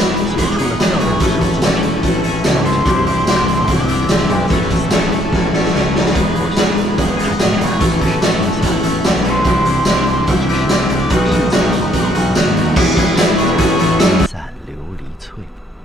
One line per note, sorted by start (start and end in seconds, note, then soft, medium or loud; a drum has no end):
0.00 0.33 E1 medium
0.00 0.37 E3 medium
0.00 0.37 G#3 medium
0.00 0.38 B3 medium
0.00 0.59 D#4 medium
0.00 0.57 G#4 medium
0.00 0.39 B4 medium
0.17 closed hi-hat medium
0.38 0.76 E1 medium
0.38 0.79 E3 medium
0.38 0.59 G#3 medium
0.38 0.58 B3 medium
0.38 0.96 D#5 loud
0.38 kick medium
0.38 closed hi-hat medium
0.58 0.78 G#3 medium
0.58 0.78 B3 medium
0.58 0.80 D#4 medium
0.58 0.81 G#4 medium
0.58 closed hi-hat medium
0.79 0.99 E1 medium
0.79 1.20 E3 medium
0.79 1.00 G#3 medium
0.79 0.98 B3 medium
0.79 1.00 D#4 medium
0.79 0.99 G#4 medium
0.79 snare loud
0.79 closed hi-hat medium
0.79 tambourine loud
0.91 snare soft
0.98 1.20 G#3 medium
0.98 1.19 B3 medium
0.98 1.20 D#4 medium
0.98 1.21 E4 medium
0.98 1.19 G#4 medium
0.98 1.20 C#5 medium
0.98 closed hi-hat medium
1.02 1.20 B1 medium
1.20 1.59 A1 medium
1.20 1.62 A2 medium
1.20 1.63 E3 medium
1.20 1.41 A3 loud
1.20 1.40 C#4 medium
1.20 1.40 E4 loud
1.20 1.40 B4 medium
1.20 kick loud
1.20 closed hi-hat medium
1.24 1.40 A4 medium
1.40 1.63 A3 medium
1.40 1.63 C#4 medium
1.40 1.65 E4 medium
1.40 2.19 A4 medium
1.40 1.65 A4 medium
1.40 kick medium
1.40 closed hi-hat medium
1.62 1.81 A1 medium
1.62 2.03 E3 medium
1.62 2.03 A3 medium
1.62 2.04 C#4 medium
1.62 2.04 E4 medium
1.62 snare loud
1.62 closed hi-hat medium
1.62 tambourine loud
1.66 2.23 A4 loud
1.83 2.02 E1 medium
1.83 closed hi-hat medium
2.03 2.22 A1 medium
2.03 2.45 A2 medium
2.03 2.45 E3 medium
2.03 2.25 A3 medium
2.03 2.24 C#4 medium
2.03 2.23 E4 medium
2.03 kick medium
2.03 closed hi-hat medium
2.24 2.43 A1 medium
2.24 2.44 A3 medium
2.24 2.45 C#4 medium
2.24 2.46 E4 medium
2.24 2.45 A4 medium
2.24 closed hi-hat medium
2.44 2.82 C#2 medium
2.44 2.87 E3 medium
2.44 2.67 A3 medium
2.44 2.67 C#4 medium
2.44 2.66 E4 medium
2.44 2.64 A4 medium
2.44 snare loud
2.44 closed hi-hat medium
2.44 tambourine loud
2.65 2.86 A3 medium
2.65 2.86 C#4 medium
2.65 2.89 E4 medium
2.65 2.84 A4 medium
2.65 3.71 C5 medium
2.65 closed hi-hat medium
2.85 3.23 C2 medium
2.85 3.28 C3 medium
2.85 3.28 E3 medium
2.85 3.10 G3 medium
2.85 3.09 C4 medium
2.85 3.07 D4 medium
2.85 3.05 G4 loud
2.85 kick loud
2.85 closed hi-hat medium
2.90 3.08 E4 loud
3.07 3.29 C4 medium
3.07 3.28 D4 medium
3.07 3.30 E4 medium
3.07 3.29 G4 medium
3.07 closed hi-hat medium
3.11 3.28 G3 medium
3.27 3.65 C2 medium
3.27 3.70 E3 medium
3.27 3.69 G3 medium
3.27 3.70 C4 medium
3.27 3.88 D4 loud
3.27 3.71 E4 medium
3.27 3.88 G4 medium
3.27 snare loud
3.27 closed hi-hat medium
3.27 tambourine loud
3.48 closed hi-hat medium
3.68 4.06 C2 medium
3.68 4.10 C3 medium
3.68 4.09 E3 medium
3.68 3.92 G3 medium
3.68 3.91 C4 medium
3.68 4.30 E5 loud
3.68 kick medium
3.68 closed hi-hat medium
3.72 3.90 E4 loud
3.88 4.09 C4 medium
3.88 4.11 D4 medium
3.88 4.11 E4 medium
3.88 4.11 G4 medium
3.88 closed hi-hat medium
3.93 4.08 G3 medium
4.08 4.28 C2 medium
4.08 4.50 E3 medium
4.08 4.31 G3 medium
4.08 4.31 C4 medium
4.08 4.31 E4 medium
4.08 snare loud
4.08 closed hi-hat medium
4.08 tambourine loud
4.12 4.31 D4 medium
4.12 4.29 G4 medium
4.29 4.48 B1 medium
4.29 4.51 G3 medium
4.29 4.50 C4 medium
4.29 4.50 D4 medium
4.29 4.51 E4 medium
4.29 4.49 G4 medium
4.29 4.52 D5 medium
4.29 closed hi-hat medium
4.50 4.88 A1 medium
4.50 4.91 A2 medium
4.50 4.91 E3 medium
4.50 4.71 A3 medium
4.50 4.70 C#4 medium
4.50 4.70 E4 loud
4.50 4.71 A4 medium
4.50 4.72 B4 medium
4.50 kick loud
4.50 closed hi-hat medium
4.62 snare soft
4.70 4.91 A3 medium
4.70 4.92 C#4 medium
4.70 4.93 E4 medium
4.70 4.92 A4 medium
4.70 kick medium
4.70 closed hi-hat medium
4.76 5.52 A4 medium
4.90 5.10 A1 medium
4.90 5.34 E3 medium
4.90 5.33 A3 medium
4.90 5.33 C#4 medium
4.90 5.35 E4 medium
4.90 5.53 A4 loud
4.90 snare loud
4.90 closed hi-hat medium
4.90 tambourine loud
5.12 5.31 E1 medium
5.12 closed hi-hat medium
5.33 5.52 A1 medium
5.33 5.74 A2 medium
5.33 5.73 E3 medium
5.33 5.54 A3 medium
5.33 5.53 C#4 medium
5.33 5.52 E4 loud
5.33 kick medium
5.33 snare soft
5.53 5.72 A1 medium
5.53 5.73 A3 medium
5.53 5.73 C#4 medium
5.53 5.75 E4 medium
5.53 5.75 A4 medium
5.53 snare medium
5.65 snare medium
5.73 6.12 C#2 medium
5.73 7.80 E3 medium
5.73 5.93 A3 medium
5.73 5.93 C#4 medium
5.73 5.93 E4 medium
5.73 5.95 A4 medium
5.73 snare medium
5.93 6.14 A3 medium
5.93 6.14 C#4 medium
5.93 7.61 E4 medium
5.93 6.15 A4 medium
5.93 6.95 B4 medium
5.93 snare medium
5.99 6.15 A3 medium
6.06 snare medium
6.14 6.53 E1 medium
6.14 6.55 D#3 medium
6.14 6.34 G#3 medium
6.14 6.33 B3 medium
6.14 6.35 D#4 medium
6.14 6.34 G#4 medium
6.14 kick loud
6.14 closed hi-hat medium
6.34 6.55 G#3 medium
6.34 6.56 B3 medium
6.34 6.57 D#4 medium
6.34 6.58 G#4 medium
6.34 closed hi-hat medium
6.56 6.95 E1 medium
6.56 7.36 D#3 medium
6.56 6.96 G#3 medium
6.56 6.97 B3 medium
6.56 7.17 D#4 loud
6.56 7.16 G#4 loud
6.56 snare loud
6.56 closed hi-hat medium
6.56 tambourine loud
6.78 closed hi-hat medium
6.97 7.36 E1 medium
6.97 7.19 G#3 medium
6.97 7.18 B3 medium
6.97 kick medium
6.97 closed hi-hat medium
7.02 7.63 D#5 loud
7.17 7.39 G#3 medium
7.17 7.40 B3 medium
7.17 7.38 D#4 medium
7.17 7.39 G#4 medium
7.17 closed hi-hat medium
7.37 7.58 E1 medium
7.37 7.78 D#3 medium
7.37 7.62 G#3 medium
7.37 7.61 B3 medium
7.37 7.58 D#4 medium
7.37 7.56 G#4 medium
7.37 snare loud
7.37 closed hi-hat medium
7.37 tambourine medium
7.58 7.79 E1 medium
7.58 7.79 D#4 medium
7.58 7.81 E4 medium
7.58 7.78 G#4 medium
7.58 closed hi-hat medium
7.62 7.80 G#3 medium
7.62 7.81 B3 medium
7.62 7.83 C#5 medium
7.79 8.19 A1 medium
7.79 8.21 A2 medium
7.79 8.23 E3 medium
7.79 8.01 A3 medium
7.79 8.01 C#4 loud
7.79 8.00 E4 medium
7.79 8.00 A4 medium
7.79 kick loud
7.79 closed hi-hat medium
7.86 7.91 B4 medium
8.00 8.23 A3 medium
8.00 8.23 C#4 medium
8.00 8.25 E4 medium
8.00 8.23 A4 medium
8.00 kick medium
8.00 closed hi-hat medium
8.05 8.82 A4 medium
8.22 8.41 A1 medium
8.22 8.63 E3 medium
8.22 8.64 A3 medium
8.22 8.64 C#4 medium
8.22 8.64 E4 medium
8.22 8.83 A4 medium
8.22 snare loud
8.22 closed hi-hat medium
8.22 tambourine loud
8.42 8.62 E1 medium
8.42 closed hi-hat medium
8.62 8.82 A1 medium
8.62 9.05 A2 medium
8.62 9.04 E3 medium
8.62 8.86 A3 medium
8.62 8.84 C#4 medium
8.62 8.83 E4 medium
8.62 kick medium
8.62 closed hi-hat medium
8.83 9.03 A1 medium
8.83 9.04 A3 medium
8.83 9.06 C#4 medium
8.83 9.05 E4 medium
8.83 9.06 A4 medium
8.83 closed hi-hat medium
9.04 9.42 B1 medium
9.04 9.45 E3 medium
9.04 9.26 A3 medium
9.04 9.25 C#4 medium
9.04 9.24 E4 medium
9.04 9.25 A4 medium
9.04 snare loud
9.04 closed hi-hat medium
9.04 tambourine loud
9.16 snare soft
9.25 9.46 A3 medium
9.25 9.45 C#4 medium
9.25 9.45 E4 medium
9.25 9.45 A4 medium
9.25 10.24 C5 medium
9.25 closed hi-hat medium
9.44 9.84 C2 medium
9.44 9.87 C3 medium
9.44 9.85 E3 medium
9.44 9.68 G3 loud
9.44 9.67 C4 medium
9.44 9.67 D4 medium
9.44 9.65 E4 loud
9.44 kick loud
9.44 closed hi-hat medium
9.48 9.64 G4 medium
9.65 9.89 G3 medium
9.65 9.88 C4 medium
9.65 9.88 D4 medium
9.65 9.90 E4 medium
9.65 9.88 G4 medium
9.65 closed hi-hat medium
9.85 10.24 C2 medium
9.85 10.27 C3 medium
9.85 10.68 E3 medium
9.85 snare loud
9.85 closed hi-hat medium
9.85 tambourine loud
9.89 10.28 G3 medium
9.89 10.29 C4 medium
9.89 10.51 D4 loud
9.89 10.29 E4 medium
9.89 10.49 G4 medium
10.07 closed hi-hat soft
10.27 10.66 C2 medium
10.27 10.69 C3 medium
10.27 10.51 G3 medium
10.27 10.50 C4 loud
10.27 10.49 E4 loud
10.27 10.87 E5 loud
10.27 kick medium
10.27 closed hi-hat medium
10.49 10.69 G3 medium
10.49 10.70 C4 medium
10.49 10.69 D4 medium
10.49 10.71 E4 medium
10.49 10.70 G4 medium
10.49 closed hi-hat medium
10.69 10.88 C2 medium
10.69 11.10 C3 medium
10.69 11.09 E3 medium
10.69 10.92 G3 medium
10.69 10.91 C4 medium
10.69 10.90 D4 medium
10.69 10.90 E4 medium
10.69 10.89 G4 medium
10.69 snare loud
10.69 closed hi-hat medium
10.69 tambourine loud
10.80 snare soft
10.88 11.09 C2 medium
10.88 11.10 D4 medium
10.88 11.10 E4 medium
10.88 11.10 G4 medium
10.88 11.11 D5 medium
10.88 closed hi-hat medium
10.92 11.11 G3 medium
10.92 11.11 C4 medium
11.10 11.49 B1 medium
11.10 11.51 B2 medium
11.10 11.33 F#3 medium
11.10 11.32 B3 medium
11.10 11.31 D#4 medium
11.10 11.29 F#4 medium
11.10 11.30 D#5 medium
11.10 kick loud
11.10 closed hi-hat medium
11.30 11.53 B3 medium
11.30 11.54 D#4 medium
11.30 11.52 F#4 medium
11.30 12.10 D#5 medium
11.30 kick medium
11.30 closed hi-hat medium
11.34 11.52 F#3 medium
11.52 11.71 B1 medium
11.52 11.91 B2 medium
11.52 11.92 F#3 medium
11.52 11.92 B3 medium
11.52 11.93 D#4 medium
11.52 12.12 F#4 loud
11.52 snare loud
11.52 closed hi-hat medium
11.52 tambourine loud
11.73 11.92 F#1 medium
11.73 closed hi-hat medium
11.92 12.13 B1 medium
11.92 12.33 B2 medium
11.92 12.15 F#3 medium
11.92 12.14 B3 medium
11.92 12.14 D#4 medium
11.92 kick medium
11.92 closed hi-hat medium
12.13 12.34 B1 medium
12.13 12.34 F#3 medium
12.13 12.35 B3 medium
12.13 12.35 D#4 medium
12.13 12.36 F#4 medium
12.13 closed hi-hat medium
12.34 12.73 D#2 medium
12.34 12.74 B2 medium
12.34 12.57 F#3 medium
12.34 12.56 B3 medium
12.34 12.54 D#4 medium
12.34 12.54 F#4 medium
12.34 snare loud
12.34 closed hi-hat medium
12.34 tambourine medium
12.47 snare soft
12.55 12.76 F#3 medium
12.55 12.75 B3 medium
12.55 12.75 D#4 medium
12.55 12.75 F#4 medium
12.55 closed hi-hat medium
12.76 12.92 E1 medium
12.76 12.95 E3 loud
12.76 12.96 G#3 medium
12.76 12.97 B3 loud
12.76 12.97 E4 loud
12.76 12.98 G#4 loud
12.76 13.59 G#4 medium
12.76 13.59 B4 medium
12.76 13.59 E5 medium
12.76 14.26 B5 medium
12.76 kick loud
12.76 crash loud
12.97 13.13 E1 medium
12.97 13.17 E3 medium
12.97 13.18 G#3 medium
12.97 13.19 B3 medium
12.97 13.19 E4 medium
12.97 13.18 G#4 medium
12.97 kick medium
12.97 closed hi-hat medium
13.17 13.34 E1 loud
13.17 13.38 E3 medium
13.17 13.39 G#3 loud
13.17 13.40 B3 loud
13.17 13.39 E4 loud
13.17 13.38 G#4 loud
13.17 snare loud
13.17 closed hi-hat loud
13.17 tambourine loud
13.38 13.55 E1 medium
13.38 13.58 E3 medium
13.38 13.59 G#3 medium
13.38 13.60 B3 loud
13.38 13.59 E4 loud
13.38 13.58 G#4 medium
13.38 13.96 C#5 medium
13.38 13.95 C#6 medium
13.38 closed hi-hat medium
13.58 13.74 A1 medium
13.58 13.77 A2 medium
13.58 13.78 E3 medium
13.58 13.78 A3 loud
13.58 13.79 B3 loud
13.58 13.78 C#4 loud
13.58 13.79 E4 loud
13.58 13.80 A4 loud
13.58 14.26 A4 medium
13.58 14.26 E5 medium
13.58 kick medium
13.58 closed hi-hat medium
13.63 14.26 C#5 medium
13.78 13.96 A1 medium
13.78 14.00 A2 medium
13.78 14.01 E3 medium
13.78 14.01 A3 medium
13.78 13.98 B3 loud
13.78 14.02 C#4 medium
13.78 14.01 E4 loud
13.78 13.98 A4 medium
13.78 closed hi-hat medium
13.98 14.21 A2 loud
13.98 14.18 E3 medium
13.98 14.20 B3 loud
13.98 14.20 A4 loud
13.98 14.26 E5 medium
13.98 14.26 E6 medium
13.98 snare loud
13.98 closed hi-hat loud
13.98 tambourine loud
14.02 14.26 F#2 medium
14.02 14.21 E3 loud
14.02 14.22 A3 loud
14.02 14.22 C#4 loud
14.02 14.22 E4 loud
14.19 14.26 A2 medium
14.19 14.26 E3 medium
14.19 14.26 A3 medium
14.19 14.26 B3 medium
14.19 14.26 C#4 medium
14.19 14.26 A4 medium
14.19 kick medium
14.19 closed hi-hat medium